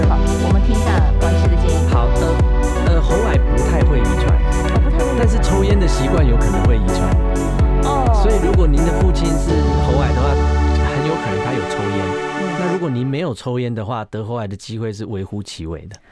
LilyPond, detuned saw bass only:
\new Staff \with { instrumentName = "Detuned saw bass" } { \clef bass \time 4/4 \key d \major \tempo 4 = 127 e,8. e,4 e,8. e,8. e,8. | b,,8. b,,4 b,,8. b,,8. b,,8. | b,,8. b,,4 b,,8. b,,8. b,,8. | fis,,8. fis,,4 fis,,8. fis,,8. fis,,8. |
fis,,8. fis,,4 fis,,8. fis,,8. fis,,8. | d,2. r4 | r1 | }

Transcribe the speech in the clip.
好，我们听一下王医师的建议。好，呃呃，喉癌不太会遗传。哦，不太会遗传。但是抽烟的习惯有可能会遗传。哦。所以如果您的父亲是喉癌的话，很有可能他有抽烟。嗯。那如果您没有抽烟的话，得喉癌的机会是微乎其微的。